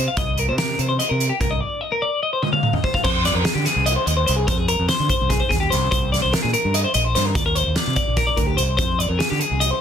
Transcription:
0.08 0.18 F5 medium
0.17 0.50 C2 loud
0.17 0.39 D#5 medium
0.17 kick loud
0.17 closed hi-hat medium
0.38 0.48 A#4 medium
0.38 closed hi-hat medium
0.48 0.77 C3 medium
0.48 0.58 C5 medium
0.58 0.79 A#4 medium
0.58 snare medium
0.58 closed hi-hat medium
0.79 0.98 C3 medium
0.79 0.87 C5 medium
0.79 closed hi-hat medium
0.89 0.99 C5 medium
0.99 1.10 D#5 medium
0.99 closed hi-hat medium
1.09 1.30 C3 medium
1.09 1.29 A#4 medium
1.20 closed hi-hat medium
1.29 1.41 G4 medium
1.41 1.60 C2 medium
1.41 1.51 A#4 medium
1.41 kick medium
1.41 closed hi-hat medium
1.51 1.60 D#5 medium
1.60 1.81 D5 medium
1.81 1.92 D#5 medium
1.92 2.03 A#4 medium
2.02 2.22 D5 medium
2.23 2.33 D#5 medium
2.33 2.42 C5 medium
2.42 2.52 D#5 medium
2.42 high tom soft
2.53 2.74 F5 medium
2.53 high tom soft
2.63 mid tom medium
2.73 2.85 D#5 medium
2.73 mid tom medium
2.84 2.95 C5 medium
2.84 kick medium
2.94 3.03 F5 medium
2.94 kick medium
3.04 3.34 F2 loud
3.04 3.25 C5 medium
3.04 kick loud
3.04 crash loud
3.25 3.35 D5 medium
3.25 snare soft
3.25 closed hi-hat medium
3.35 3.45 F2 medium
3.35 3.46 A#4 medium
3.45 3.54 G#4 medium
3.45 snare loud
3.45 closed hi-hat medium
3.54 3.65 D3 medium
3.54 3.65 G4 medium
3.65 3.87 G#4 medium
3.65 snare soft
3.65 closed hi-hat medium
3.76 3.96 C2 medium
3.86 3.96 D#5 medium
3.86 closed hi-hat medium
3.96 4.06 C5 medium
4.06 4.26 D#2 medium
4.06 4.16 D#5 medium
4.06 closed hi-hat medium
4.17 4.25 C5 medium
4.26 4.47 C2 medium
4.26 4.36 C5 medium
4.26 closed hi-hat medium
4.36 4.47 G#4 medium
4.47 4.77 F2 loud
4.47 4.58 C5 medium
4.47 kick loud
4.47 closed hi-hat medium
4.58 4.68 G#4 medium
4.68 4.88 A#4 medium
4.68 closed hi-hat medium
4.79 4.89 F2 medium
4.89 5.09 C5 medium
4.89 snare loud
4.89 closed hi-hat medium
5.00 5.09 D3 medium
5.09 5.31 C5 medium
5.09 kick medium
5.09 closed hi-hat medium
5.22 5.40 C2 medium
5.30 5.41 G#4 medium
5.30 kick loud
5.30 snare soft
5.30 closed hi-hat medium
5.40 5.51 C5 medium
5.49 5.70 D#2 medium
5.49 5.60 G#4 medium
5.49 kick medium
5.49 snare soft
5.49 closed hi-hat medium
5.60 5.71 G4 medium
5.70 5.92 C2 medium
5.70 5.90 C5 medium
5.70 snare soft
5.70 closed hi-hat medium
5.91 6.12 C5 medium
5.91 kick loud
5.91 closed hi-hat medium
6.12 6.22 D5 medium
6.12 snare soft
6.12 closed hi-hat medium
6.22 6.33 C2 medium
6.22 6.33 C5 medium
6.33 6.42 A#4 medium
6.33 snare loud
6.33 closed hi-hat medium
6.42 6.54 A#2 medium
6.42 6.53 G#4 medium
6.53 6.74 A#4 medium
6.53 closed hi-hat medium
6.65 6.84 G2 medium
6.74 6.84 D#5 medium
6.74 closed hi-hat medium
6.84 6.94 C5 medium
6.94 7.14 A#1 medium
6.94 7.05 D#5 medium
6.94 closed hi-hat medium
7.05 7.14 C5 medium
7.15 7.35 G2 medium
7.15 7.25 C5 medium
7.15 snare soft
7.15 closed hi-hat medium
7.25 7.35 A#4 medium
7.35 7.64 D#2 loud
7.35 7.45 D5 medium
7.35 kick loud
7.35 closed hi-hat medium
7.46 7.55 A#4 medium
7.55 7.75 C5 medium
7.55 closed hi-hat medium
7.66 7.76 D#2 medium
7.75 7.95 D5 medium
7.75 snare loud
7.75 closed hi-hat medium
7.87 7.97 C3 medium
7.96 8.17 D5 medium
7.96 kick medium
7.96 closed hi-hat medium
8.08 8.27 A#1 medium
8.17 8.28 A#4 medium
8.17 kick loud
8.17 snare soft
8.17 closed hi-hat medium
8.27 8.38 D5 medium
8.37 8.57 D2 medium
8.37 8.47 A#4 medium
8.37 kick medium
8.37 closed hi-hat medium
8.47 8.58 G4 medium
8.57 8.78 C2 medium
8.57 8.76 C5 medium
8.57 closed hi-hat medium
8.77 9.08 F2 loud
8.77 8.99 C5 medium
8.77 kick loud
8.77 closed hi-hat medium
8.99 9.09 D5 medium
8.99 closed hi-hat medium
9.09 9.19 F2 medium
9.09 9.20 A#4 medium
9.19 9.30 G#4 medium
9.19 snare loud
9.19 closed hi-hat medium
9.30 9.41 D3 medium
9.30 9.40 G4 medium
9.40 9.61 G#4 medium
9.40 closed hi-hat medium
9.51 9.70 C2 medium
9.60 9.71 D#5 medium
9.60 closed hi-hat medium
9.71 9.80 C5 medium

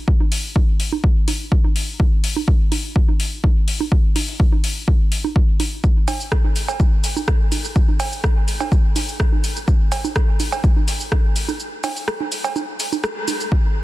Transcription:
0.08 kick loud
0.20 low bongo soft
0.32 open hi-hat medium
0.56 kick loud
0.56 low bongo soft
0.80 open hi-hat medium
0.92 low bongo soft
1.04 kick loud
1.28 open hi-hat medium
1.28 low bongo soft
1.52 kick loud
1.64 low bongo soft
1.76 open hi-hat medium
2.00 kick loud
2.00 low bongo soft
2.24 open hi-hat medium
2.36 low bongo soft
2.48 kick loud
2.72 open hi-hat medium
2.72 low bongo soft
2.96 kick loud
3.08 low bongo soft
3.20 open hi-hat medium
3.44 kick loud
3.44 low bongo soft
3.68 open hi-hat medium
3.80 low bongo soft
3.92 kick loud
4.16 open hi-hat medium
4.16 low bongo soft
4.28 open hi-hat soft
4.40 kick loud
4.52 low bongo soft
4.64 open hi-hat medium
4.88 kick loud
4.88 low bongo soft
5.12 open hi-hat medium
5.24 low bongo soft
5.36 kick loud
5.60 open hi-hat medium
5.60 low bongo soft
5.84 kick loud
5.84 cabasa soft
6.08 open hi-hat medium
6.08 cowbell medium
6.08 low bongo soft
6.08 cabasa medium
6.20 cabasa soft
6.32 kick loud
6.32 cross-stick medium
6.32 cabasa soft
6.44 low bongo soft
6.56 open hi-hat medium
6.56 cabasa medium
6.68 cowbell medium
6.68 cabasa soft
6.80 kick loud
6.80 low bongo soft
6.80 cabasa soft
7.04 open hi-hat medium
7.04 cabasa medium
7.16 low bongo soft
7.16 cabasa soft
7.28 kick loud
7.28 cross-stick medium
7.28 cabasa soft
7.52 open hi-hat medium
7.52 low bongo soft
7.52 cabasa medium
7.64 cabasa soft
7.76 kick loud
7.76 cabasa soft
7.88 low bongo soft
8.00 open hi-hat medium
8.00 cowbell medium
8.00 cabasa medium
8.12 cabasa soft
8.24 kick loud
8.24 cross-stick medium
8.24 low bongo soft
8.24 cabasa soft
8.48 open hi-hat medium
8.48 cabasa medium
8.60 cowbell medium
8.60 low bongo soft
8.60 cabasa soft
8.72 kick loud
8.72 cabasa soft
8.96 open hi-hat medium
8.96 low bongo soft
8.96 cabasa medium
9.09 cabasa soft
9.20 kick loud
9.20 cross-stick medium
9.20 cabasa soft
9.32 low bongo soft
9.44 open hi-hat medium
9.44 cabasa medium
9.56 cabasa soft
9.68 kick loud
9.68 low bongo soft
9.68 cabasa soft
9.92 open hi-hat medium
9.92 cowbell medium
9.92 cabasa medium
10.04 low bongo soft
10.04 cabasa soft
10.16 kick loud
10.16 cross-stick medium
10.16 cabasa soft
10.40 open hi-hat medium
10.40 low bongo soft
10.40 cabasa medium
10.52 cowbell medium
10.52 cabasa soft
10.64 kick loud
10.64 cabasa soft
10.76 low bongo soft
10.88 open hi-hat medium
10.88 cabasa medium
11.00 cabasa soft
11.12 kick loud
11.12 cross-stick medium
11.12 low bongo soft
11.12 cabasa soft
11.36 open hi-hat medium
11.36 cabasa medium
11.48 low bongo soft
11.48 cabasa soft
11.60 cabasa soft
11.84 open hi-hat medium
11.84 cowbell medium
11.84 low bongo soft
11.84 cabasa medium
11.96 open hi-hat soft
11.96 cabasa soft
12.08 cross-stick medium
12.08 cabasa soft
12.20 low bongo soft
12.32 open hi-hat medium
12.32 cabasa medium
12.44 cowbell medium
12.44 cabasa soft
12.56 low bongo soft
12.56 cabasa soft
12.80 open hi-hat medium
12.80 cabasa medium
12.92 low bongo soft
12.92 cabasa soft
13.04 cross-stick medium
13.04 cabasa soft
13.28 open hi-hat medium
13.28 low bongo soft
13.28 cabasa medium
13.40 cabasa soft
13.52 kick loud

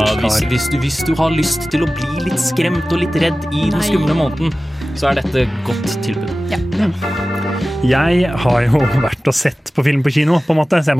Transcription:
0.10 0.94 D2 medium
0.10 0.25 F#4 medium
0.10 kick soft
0.10 ride medium
0.39 0.82 F4 medium
0.39 kick medium
0.39 ride medium
0.54 0.81 D3 medium
0.54 0.82 F#3 medium
0.54 0.82 C4 medium
0.54 0.82 F4 medium
0.54 hi-hat pedal medium
0.84 ride soft
0.98 1.68 A1 medium
0.98 1.67 D3 medium
0.98 1.67 F#3 medium
0.98 1.67 C4 medium
0.98 1.67 F4 medium
0.98 1.12 F#4 medium
0.98 kick soft
0.98 ride medium
1.29 1.70 F4 medium
1.43 snare medium
1.43 hi-hat pedal medium
1.43 ride medium
1.72 1.86 A1 medium
1.72 2.18 D4 medium
1.72 ride soft
1.87 2.28 G1 medium
1.87 kick soft
1.87 ride medium
2.18 2.58 C4 loud
2.31 2.72 B2 medium
2.31 snare medium
2.31 hi-hat pedal medium
2.31 ride medium
2.62 4.34 D4 medium
2.75 3.16 E2 medium
2.75 kick soft
2.75 ride medium
3.05 3.18 E3 medium
3.05 3.18 G#3 medium
3.05 3.18 D4 medium
3.05 3.18 F4 medium
3.19 3.60 E2 medium
3.19 snare medium
3.19 hi-hat pedal medium
3.19 ride medium
3.63 4.04 A1 medium
3.63 kick soft
3.63 ride medium
3.93 4.49 G3 medium
3.93 4.49 C4 medium
4.07 4.48 C#2 medium
4.07 snare medium
4.07 hi-hat pedal medium
4.07 ride medium
4.37 ride soft
4.51 5.36 D2 medium
4.51 kick soft
4.51 ride medium
4.81 4.94 D3 medium
4.81 4.94 F#3 medium
4.81 4.95 C4 medium
4.81 4.95 D#4 medium
4.81 ride soft
4.95 hi-hat pedal medium
5.10 snare medium
5.24 snare medium
5.39 5.83 G2 medium
5.39 kick medium
5.39 crash medium
5.71 5.84 A#3 medium
5.71 5.84 A#4 medium
5.84 6.27 A2 medium
5.84 kick soft
5.84 snare medium
5.84 hi-hat pedal medium
5.84 ride medium
5.88 6.15 G3 medium
5.88 6.15 G4 medium
6.13 6.29 G3 medium
6.13 6.29 G4 medium
6.13 ride soft
6.28 6.71 F2 medium
6.28 6.71 F4 medium
6.28 kick soft
6.28 snare soft
6.28 ride medium
6.32 6.72 F3 medium
6.58 kick medium
6.72 7.16 F#2 medium
6.72 kick soft
6.72 snare medium
6.72 hi-hat pedal soft
6.72 ride medium
7.02 7.58 G3 medium
7.02 7.58 A#3 medium
7.02 7.58 D4 medium
7.02 7.59 F4 medium
7.02 7.59 A4 medium
7.02 ride soft
7.17 7.60 G2 medium
7.17 kick soft
7.17 ride soft
7.49 7.62 A#3 medium
7.49 7.62 A#4 loud
7.61 8.04 D2 medium
7.61 kick soft
7.61 snare medium
7.61 hi-hat pedal soft
7.61 ride medium
7.65 7.92 G3 medium
7.65 7.92 G4 medium
7.91 8.07 G3 medium
7.91 8.06 G4 medium
7.91 ride medium
8.06 8.48 A#1 medium
8.06 8.49 F3 medium
8.06 8.49 F4 medium
8.06 kick soft
8.50 8.93 A1 medium
8.50 kick soft
8.50 snare medium
8.50 hi-hat pedal medium
8.50 ride medium
8.79 9.09 G3 medium
8.79 9.09 A#3 medium
8.79 9.09 D4 medium
8.79 9.09 F4 medium
8.79 9.09 A4 medium
8.79 ride soft
8.94 9.09 G1 medium
8.94 kick soft
8.94 ride medium

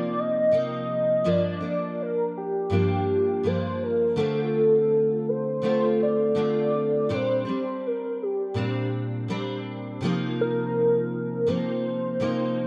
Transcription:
0.00 0.50 C3 medium
0.00 0.52 F3 medium
0.00 0.53 A#3 medium
0.00 0.53 D#4 medium
0.00 0.21 D5 loud
0.19 1.30 D#5 loud
0.51 1.25 C3 medium
0.51 1.25 F3 medium
0.51 1.26 A#3 medium
0.51 1.26 D#4 medium
1.25 1.62 G2 medium
1.25 1.62 F3 medium
1.25 1.61 A#3 medium
1.25 1.59 D4 medium
1.29 2.03 D5 loud
1.61 2.71 F3 soft
1.61 2.71 A#3 soft
1.61 2.73 D4 soft
2.02 2.37 A#4 medium
2.37 3.48 G4 medium
2.70 3.42 G2 medium
2.70 3.44 F3 medium
2.70 3.44 A#3 medium
2.70 3.46 D4 medium
3.43 4.17 G2 medium
3.43 4.17 F3 medium
3.43 4.18 A#3 medium
3.43 4.20 D4 medium
3.43 3.85 C5 loud
3.83 4.23 A#4 medium
4.16 5.61 D3 medium
4.16 5.62 A3 medium
4.16 5.64 C4 medium
4.20 5.64 F4 medium
4.20 5.30 A4 medium
5.29 5.64 C5 medium
5.62 6.34 D3 medium
5.62 6.35 A3 medium
5.62 6.37 C4 medium
5.62 6.37 F4 medium
5.62 5.98 C5 loud
6.03 7.15 D5 loud
6.35 7.13 D3 medium
6.35 7.09 A3 medium
6.35 7.10 C4 medium
6.35 7.11 F4 medium
7.09 7.45 A#2 medium
7.09 7.46 G3 medium
7.09 7.46 C4 medium
7.09 7.44 D4 medium
7.14 7.88 C5 loud
7.45 8.55 G3 soft
7.45 8.56 C4 soft
7.45 8.57 D4 soft
7.87 8.24 A#4 medium
8.23 9.66 G4 medium
8.54 9.27 A#2 medium
8.54 9.29 G3 medium
8.54 9.30 C4 medium
8.54 9.31 D4 medium
9.28 10.01 A#2 medium
9.28 10.02 G3 medium
9.28 10.04 C4 medium
9.28 10.04 D4 medium
10.01 11.45 C3 medium
10.01 11.47 F3 medium
10.01 11.48 A#3 medium
10.05 11.48 D#4 medium
10.41 11.50 A#4 medium
11.47 12.19 C3 medium
11.47 12.21 F3 medium
11.47 12.21 A#3 medium
11.47 12.21 D#4 medium
11.47 12.67 C5 medium
12.20 12.67 C3 medium
12.20 12.67 F3 medium
12.20 12.67 A#3 medium
12.20 12.67 D#4 medium

